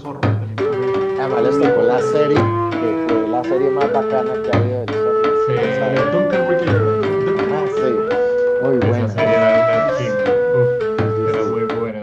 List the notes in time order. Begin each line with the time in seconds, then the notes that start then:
0.05 darbuka ka
0.23 frame drum, darbuka dum
0.58 G3 G4, darbuka tek, frame drum
0.65 A4
0.72 G3 G4
0.82 G3
0.87 G3
0.93 G3, darbuka tek, frame drum
1.01 G3
1.09 G3
1.16 G3
1.22 G3
1.30 G3 A4
1.38 G3
1.45 G3, darbuka ka
1.63 B3 B4, darbuka tek, frame drum
1.98 A3 A4, darbuka ka
2.35 F3 F4, frame drum, darbuka dum
2.71 E3 E4, darbuka tek, frame drum
3.09 darbuka tek, frame drum
3.44 G3 G4
3.64 darbuka ka
3.80 A3 A4, darbuka tek, frame drum
3.88 B4
3.94 A3 A4
4.02 A3
4.10 A3
4.18 A3
4.26 A3
4.34 A3
4.44 A3
4.53 frame drum, darbuka dum
4.87 A4, darbuka tek, frame drum
4.93 A3
5.24 darbuka tek, frame drum
5.57 B3 C5
5.63 C4
5.79 darbuka ka
5.95 D4 D5, darbuka tek, frame drum
6.31 C4 C5, darbuka ka
6.62 G3
6.67 A3 A4, frame drum, darbuka dum
7.01 G3 G4, darbuka tek, frame drum
7.12 G3
7.20 G3
7.28 G3
7.36 G3, frame drum
7.41 G3, darbuka tek
7.49 G3
7.58 G3
7.66 G3
7.72 A4
7.77 A3, darbuka ka
7.95 darbuka ka
8.08 B4, frame drum
8.12 B3, darbuka tek
8.21 darbuka ka
8.29 darbuka tek
8.38 darbuka ka
8.47 darbuka tek
8.56 darbuka ka
8.65 darbuka tek
8.73 darbuka ka
8.82 frame drum, darbuka dum
9.17 E4 E5, darbuka tek, frame drum
9.26 E4
9.33 E4
9.41 E4
9.49 E4
9.54 E4, darbuka tek, frame drum
9.73 D4
9.89 C5
9.96 D5
10.04 C5
10.09 darbuka ka
10.19 C4
10.26 B3 B4, darbuka tek, frame drum
10.64 darbuka ka
10.80 A3 A4
10.98 frame drum, darbuka dum
11.34 darbuka tek, frame drum
11.70 darbuka tek, frame drum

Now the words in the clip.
zorro y también tuve. Además, les tocó la serie, que fue la serie más bacana que ha habido del zorro. Sí, Duncan Regier. Duncan Sí. Muy buena. Esa serie era una chimba. Uf, sí, sí, era muy buena